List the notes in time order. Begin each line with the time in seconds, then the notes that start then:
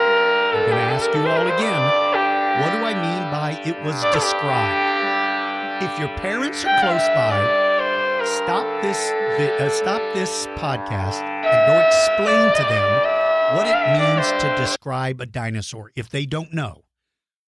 Already playing: G2 D3 G3 A#4
0.05 G3
0.54 A4
0.65 G3
0.72 G4
0.90 A4
1.02 A#4
1.14 A4
1.25 C5
1.29 G2
1.36 A#4
1.48 C5
1.62 D5
1.90 D3
2.14 G4
2.53 G3
3.14 G3
3.77 G2
4.03 D5
4.15 A4
4.22 G4
4.40 D3
5.01 G3
5.62 G3
6.07 D3
6.66 G5
6.70 G3
6.82 F5
6.92 E5
7.31 G3 D5
7.79 C5
7.95 G2
8.20 A#4
8.57 D3 A4
9.19 G3
9.81 G3
10.41 G2
11.02 D3
11.44 E5
11.64 G3
12.27 G3 D5
12.87 G2
13.04 E5
13.49 D3
13.66 E5
13.74 F5
13.82 E5
14.00 D5
14.13 G3
14.18 C5
14.67 D5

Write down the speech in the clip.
I'm going to ask you all again What do I mean by it was described? If your parents are close by, stop this vi- uh, stop this podcast and go explain to them what it means to describe a dinosaur if they don't know.